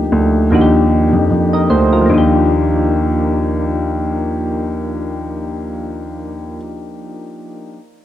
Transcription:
0.00 0.51 F3 medium
0.00 0.52 A#3 medium
0.00 0.53 D4 medium
0.00 0.53 D#4 medium
0.00 0.53 G4 loud
0.12 0.48 D2 medium
0.51 1.09 D#2 loud
0.51 1.93 F3 medium
0.51 1.94 A#3 medium
0.51 1.94 D4 medium
0.51 1.95 D#4 medium
0.51 0.60 F#4 medium
0.61 0.96 G4 medium
1.13 1.29 F2 medium
1.31 1.66 F2 medium
1.53 1.70 A#4 medium
1.53 1.69 D#5 medium
1.70 2.06 D2 medium
1.70 1.91 G4 medium
1.70 1.91 C5 medium
1.93 2.30 F4 medium
1.93 2.30 A#4 medium
2.01 6.49 F3 medium
2.06 6.57 D#2 loud
2.06 6.53 A#3 medium
2.06 6.57 D4 medium
2.14 6.61 D#4 medium
2.14 6.65 G4 medium

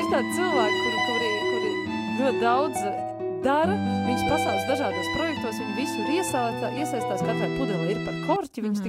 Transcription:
0.00 0.10 E4 soft
0.00 0.13 C6 medium
0.09 1.82 A2 medium
0.09 1.87 B5 medium
0.31 0.66 D#4 soft
0.52 0.88 F#4 soft
0.73 1.10 D#5 soft
0.97 1.33 F#5 medium
1.19 1.55 D#5 soft
1.41 1.77 F#4 soft
1.63 1.99 D#4 soft
1.85 3.57 A2 medium
1.85 2.74 A5 medium
2.08 2.43 A3 soft
2.30 2.65 F#4 soft
2.53 2.88 D#5 soft
2.75 3.10 F#5 soft
2.97 3.32 D#5 soft
3.19 3.54 F#4 soft
3.42 3.63 D#4 soft
3.63 5.33 G2 medium
3.63 4.88 G5 medium
3.85 4.19 B3 soft
4.05 4.39 E4 soft
4.26 4.61 B4 soft
4.48 4.83 E5 soft
4.68 5.04 B4 soft
4.91 5.27 E4 soft
4.91 5.37 B5 medium
5.14 5.36 B3 soft
5.36 6.26 A2 medium
5.36 6.78 A5 medium
5.59 5.96 C4 soft
5.79 6.18 E4 soft
6.05 6.28 C5 soft
6.27 7.23 B2 medium
6.52 6.91 B3 soft
6.76 7.16 D#4 soft
6.76 7.26 F#5 medium
7.00 7.25 B4 soft
7.20 8.36 E3 soft
7.20 8.36 B3 soft
7.20 8.36 G4 soft
7.27 8.36 E5 medium

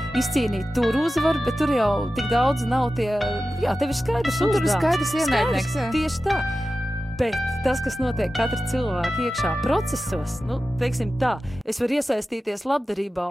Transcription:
0.00 0.12 E5 medium
0.13 0.95 A1 medium
0.13 0.79 F#5 medium
0.83 1.15 C#5 medium
1.16 1.71 A1 medium
1.16 2.19 D5 medium
1.85 2.12 A1 medium
2.19 3.01 B1 medium
2.19 3.20 F#5 medium
3.21 3.77 F#1 medium
3.21 4.21 F#5 medium
3.91 4.18 B1 medium
4.25 5.07 B1 medium
4.25 4.89 E5 medium
4.94 5.28 D5 medium
5.28 5.83 B1 medium
5.28 6.30 E5 medium
5.96 6.23 E1 medium
6.30 7.12 A1 medium
6.30 7.29 G5 medium
7.33 7.88 E1 medium
7.33 8.35 G5 medium
8.02 8.29 A1 medium
8.35 9.18 A1 medium
8.35 9.04 F#5 medium
9.04 9.40 E5 medium
9.38 9.93 A1 medium
9.38 10.12 D5 medium
10.07 10.34 A1 medium
10.41 11.23 B1 medium
11.44 11.61 F#1 medium

